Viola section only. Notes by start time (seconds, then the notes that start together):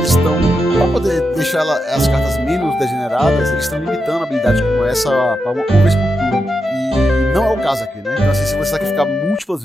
Already playing: F4
0.10 C4
0.25 F4
0.41 C4
0.57 F4
1.36 E3
2.61 G3
3.85 F3
5.09 F3
6.32 G3
7.57 G3
8.83 G3